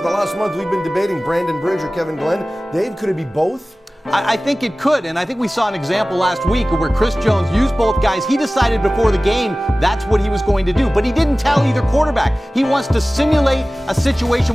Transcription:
0.03 G3 D4 E4 F4 A4 B4 D5
0.59 B4
1.65 G3 D4 E4 F4 A4 D5
2.17 A3 E4 G4 B4 C5
4.05 C3 C4 D4 A4 D5
4.13 E4
5.40 E5 B5
5.56 E5 A5
5.67 D5 G5
5.83 B4 E5
5.93 C3 C4 E4 A#4 C#5
6.22 C5
6.47 F1 F3 C4 G4 A4 D5
6.90 F1
7.02 D5
7.16 F3 C4 G4 A4 D5
7.27 F2 F3 C4 G4 A4 E5
7.55 F1 D5
7.83 C5
7.97 F1
8.36 G4
8.61 G1 G3 D4 E4 F4 A4 B4
8.88 G3 D4 E4 F4 A4 B4
9.03 G1 G3 D4 E4 F4 A4 B4
9.69 A1
10.11 A1
10.49 F1
10.75 A1 A3 E4 G4 B4 C5
11.18 A1
11.44 A3 E4 G4 B4 C5
11.56 A2 A3 E4 G4 B4 D5
11.83 A1
12.25 A1
12.63 C3 C4 E4 A4 D5
12.90 C2
13.16 C3 C4 E4 A4 E5
13.32 C2 C3 C4 E4 A4 D5
13.97 D2
14.13 A4 D5
14.24 B4 E5
14.40 D2 D5 G5

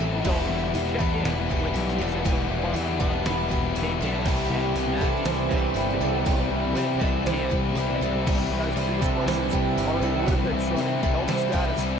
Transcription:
Already playing: A1 E3
0.00 A3 C4 E4 A4, snare
0.23 E1 E2 B2 E3 G3 B3 E4 G4, kick, tambourine, crash
0.47 E1 E3 G3 B3 E4
0.73 E1 E3 G3 B3 E4, open hi-hat, tambourine
0.99 E2 E3 G3 B3 E4 A4, kick, tambourine
1.24 E1 E2 B2 E3 G3 B3 E4 B4, snare, open hi-hat
1.49 E1 E3 G3 B3 E4 G4, kick, tambourine
1.74 B1 E3 G3 B3 E4, open hi-hat, tambourine
1.86 tambourine
1.98 E1 E3 G3 B3 E4 A4, tambourine
2.25 E1 E2 B2 E3 G3 B3 E4 G4, kick, open hi-hat, tambourine
2.49 E1 E3 G3 B3 E4, tambourine
2.63 tambourine
2.74 E2 E3 G3 B3 E4, open hi-hat, tambourine
2.87 tambourine
2.99 E1 E3 G3 B3 E4 A4, kick, tambourine
3.25 E1 E2 B2 E3 G3 B3 E4 B4, snare, open hi-hat
3.49 E1 E3 G3 B3 E4 G4, kick, tambourine
3.63 tambourine
3.74 E1 E3 G3 B3 E4, open hi-hat, tambourine
4.00 B1 E3 G3 B3 E4 A4, snare, tambourine
4.14 tambourine
4.25 C2 C3 E3 G3 C4 D4 E4 G4, kick, tambourine, crash
4.49 C2 G3 C4 E4
4.75 C2 E3 G3 C4 E4, open hi-hat, tambourine
5.00 C3 G3 C4 E4 A4, kick, tambourine
5.25 C2 C3 E3 G3 C4 E4 C5, snare, open hi-hat
5.50 C2 G3 C4 E4 G4, kick, tambourine
5.74 G1 E3 G3 C4 E4, open hi-hat, tambourine
6.00 C2 G3 C4 E4 A4, tambourine
6.25 C2 C3 E3 G3 C4 E4 G4, kick, open hi-hat, tambourine
6.51 C2 G3 C4 E4
6.75 C3 E3 G3 C4 E4, open hi-hat, tambourine
6.99 C2 G3 C4 E4 A4, kick, tambourine
7.26 C2 C3 E3 G3 C4 E4 C5, snare, open hi-hat
7.50 C2 G3 C4 E4 G4, kick, tambourine
7.75 C2 E3 G3 C4 E4, open hi-hat, tambourine
7.89 tambourine
8.01 C2 G3 C4 E4 A4, tambourine
8.25 C2 C3 E3 G3 C4 D4 E4 G4, kick, crash, tambourine
8.51 C2 G3 C4 E4
8.76 C2 E3 G3 C4 E4, open hi-hat, tambourine
9.01 C3 G3 C4 E4 A4, kick, tambourine
9.26 C2 C3 E3 G3 C4 E4 C5, snare, open hi-hat
9.51 C2 G3 C4 E4 G4, kick, tambourine
9.76 G1 E3 G3 C4 E4, open hi-hat, tambourine
10.01 C2 G3 C4 E4 A4, tambourine
10.26 C2 C3 E3 G3 C4 E4 G4, kick, open hi-hat, tambourine
10.40 tambourine
10.52 C2 G3 C4 E4
10.64 tambourine
10.77 C3 E3 G3 C4 E4, open hi-hat, tambourine
10.90 tambourine
11.02 C2 G3 C4 E4 A4, kick, tambourine
11.27 C2 C3 E3 G3 C4 E4 C5, snare, open hi-hat, tambourine
11.40 tambourine
11.52 C2 G3 C4 E4 G4, kick, tambourine
11.78 C2 E3 G3 C4 E4, open hi-hat, tambourine

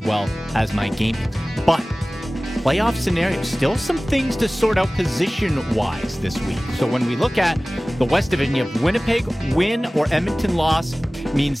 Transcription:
Already playing: D3 G3 B3 E4
0.05 E3, snare, closed hi-hat
0.27 E1, kick, closed hi-hat
0.49 closed hi-hat
0.59 kick
0.70 G1 G3, closed hi-hat
0.81 E1 D4 E4 G4 B4, snare
0.92 E1, snare, closed hi-hat
1.03 snare
1.13 A3, snare, closed hi-hat
1.25 kick
1.35 E3, kick, closed hi-hat
1.47 B3
1.57 G3 D4 E4 G4 B4, kick, closed hi-hat
1.68 E4, snare
1.78 E3, snare, closed hi-hat
1.90 kick
2.01 E1, kick, closed hi-hat
2.12 closed hi-hat
2.22 E1, closed hi-hat
2.35 snare
2.45 G3, open hi-hat
2.56 snare
2.66 B1, closed hi-hat
2.88 A3, snare, closed hi-hat
2.99 closed hi-hat
3.10 E1 E3 G4, kick, closed hi-hat
3.20 B3, snare
3.31 G3 D4 E4 G4 B4, snare, closed hi-hat
3.42 E4, snare
3.53 E3, snare, closed hi-hat
3.75 E1, kick, closed hi-hat
3.97 closed hi-hat
4.08 kick
4.19 G3, closed hi-hat
4.29 D4 E4 G4 B4, snare
4.40 snare, closed hi-hat
4.51 snare
4.61 A3, snare, closed hi-hat
4.73 kick
4.83 E3, kick, closed hi-hat
4.95 B3
5.05 G3 D4 E4 G4 B4, kick, closed hi-hat
5.16 E4, snare
5.26 E3, snare, closed hi-hat
5.38 kick
5.49 E1, kick, closed hi-hat
5.60 closed hi-hat
5.71 snare, closed hi-hat
5.82 snare, closed hi-hat
5.92 G3, open hi-hat
6.03 snare
6.14 closed hi-hat
6.35 A3, snare, closed hi-hat
6.41 snare, closed hi-hat
6.47 snare, closed hi-hat
6.52 snare, closed hi-hat
6.57 E3, kick, closed hi-hat
6.68 B3, snare
6.79 G3 D4 E4 G4 B4, snare, closed hi-hat
6.90 E4, snare
7.01 E3, snare, closed hi-hat
7.22 E1, kick, closed hi-hat
7.45 closed hi-hat
7.56 kick
7.66 G1 G3, closed hi-hat
7.77 E1 D4 E4 G4 B4, snare
7.87 E1, snare, closed hi-hat
8.00 snare
8.09 A3, closed hi-hat
8.21 kick
8.31 E3, closed hi-hat
8.43 B3, snare
8.53 G3 D4 E4 G4 B4
8.65 E4
8.75 E3, snare, closed hi-hat
8.86 kick
8.96 E1, snare, closed hi-hat
9.18 G1, kick, closed hi-hat, swell
9.30 snare, closed hi-hat
9.41 G3
9.51 D4 E4 G4 B4, kick, closed hi-hat
9.84 snare
9.95 snare
10.05 E1 D3 G3 B3 E4, kick, closed hi-hat
10.17 snare
10.27 D4 E4 G4 B4, snare, closed hi-hat
10.39 snare
10.48 snare, closed hi-hat
10.70 E1, kick, closed hi-hat
10.92 closed hi-hat
11.03 kick
11.14 closed hi-hat
11.25 D4 E4 G4 B4, snare
11.36 snare, closed hi-hat
11.47 snare

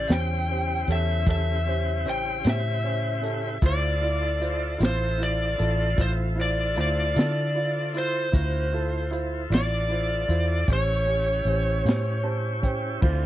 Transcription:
Already playing: C#3 E4 G4 C5 D5
0.07 E2 C#4 G4 C5, snare, closed hi-hat
0.12 G5
0.49 C#4 G4 C5
0.87 E2 C#4 G4 A4, closed hi-hat
0.92 E5
1.27 E2 C#4 G4 A4, kick, closed hi-hat
1.31 E5
1.66 C#4 G4 C5
2.05 A1 C#4 G4 C5, closed hi-hat
2.09 G5
2.44 A2 C#4 G4 C5, snare, closed hi-hat
2.49 E5
2.84 C#4 G4 C5
3.21 C#4 G4 A4, closed hi-hat
3.62 D2 E4 F4 A4 C5, kick, closed hi-hat
3.66 D5
4.01 E4 F4 D5
4.40 E4 F4 C5, closed hi-hat
4.78 A1 E4 F4 C5, closed hi-hat
4.83 C5, snare
5.18 E4 F4 C5
5.23 D5
5.58 A1 E4 F4 A4, closed hi-hat
5.96 A1 E4 F4 C5, kick, closed hi-hat
6.01 C5
6.35 E4 F4 C5
6.41 D5
6.75 D2 E4 F4 C5, closed hi-hat
6.81 D5
7.15 D3 E4 F4 A4, closed hi-hat
7.19 snare
7.54 E4 F4 D5
7.94 E4 F4 C5, closed hi-hat
7.99 C5
8.32 D2 C#4 E4 F4 F#4 A#4 C5, kick, closed hi-hat
8.72 E4 F4 A4 C5
9.11 E4 F4 C5, closed hi-hat
9.50 A1 E4 F4 D5, closed hi-hat
9.55 snare
9.89 E4 F4 C5
10.28 E2 E4 F4 C5, closed hi-hat
10.68 A1 C#4 E4 G4 C5 C#5, kick, closed hi-hat
10.73 C#5
11.06 C#4 G4 C#5
11.45 A1 C#4 G4 C5, closed hi-hat
11.84 A2 C#4 G4 C5, closed hi-hat
11.89 snare
12.23 C#4 G4 C5 A5
12.62 C#4 G4 C5 G5, kick, closed hi-hat
13.01 D2 C4 D4 E4 F4 A4 C5, kick, crash

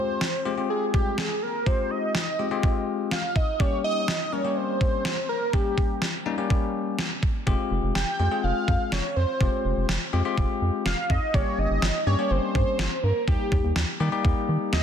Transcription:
Already playing: G#3 C4 F4 G4 C5
0.21 snare
0.46 G#3 C4 F4 G4
0.58 G#3 C4 F4 G4
0.70 G#4
0.94 G4, kick
1.18 G#4, snare
1.42 A#4
1.66 G#3 C4 F4 G4 C5, kick
1.91 D#5
2.15 snare
2.39 G#3 C4 F4 G4
2.51 G#3 C4 F4 G4
2.63 kick
3.11 F5, snare
3.36 D#5, kick
3.60 G3 A#3 C#4 G4 C#5, kick
3.84 D#5
4.08 snare
4.33 G3 A#3 C#4 A#4 C#5
4.45 G3 A#3 C#4 G4
4.56 C5
4.81 kick
5.05 snare
5.29 A#4
5.53 G3 A#3 C#4 G4, kick
5.78 kick
6.02 snare
6.26 G3 A#3 C#4 D#4
6.38 G3 A#3 C#4 G4
6.50 kick
6.99 snare
7.23 kick
7.47 F1 G#3 C4 F4 G4, kick
7.71 F1
7.83 F1
7.95 F1 G5, snare
8.19 F2 G#3 C4 F4 G4
8.31 G#3 C4 F4 G#4
8.44 F1 F5
8.68 F2, kick
8.92 F1 C#5, snare
9.16 F2 C5
9.41 F1 G#3 C4 F4 G4, kick
9.65 F1
9.77 F1
9.89 F1, snare
10.13 F2 G#3 C4 F4 G4
10.25 G#3 C4 F4 G4
10.38 F1, kick
10.62 F2
10.86 F1 F5, snare
11.10 F2 D#5, kick
11.34 G1 G3 A#3 C#4 G4 C#5, kick
11.58 G1 D#5
11.70 G1
11.82 G1, snare
12.07 G2 G3 A#3 C#4 G4 C#5
12.19 G3 A#3 C#4 G4
12.31 G1 C5
12.55 G2, kick
12.79 G1, snare
13.03 G2 A#4
13.28 D#2 G3 A#3 D#4 G4, kick
13.52 D#2, kick
13.64 D#2
13.76 D#2, snare
14.00 D#3 G3 A#3 D#4 G4
14.12 G3 A#3 D#4 G4
14.25 D#2, kick
14.49 D#3
14.73 D#2 D#5, snare

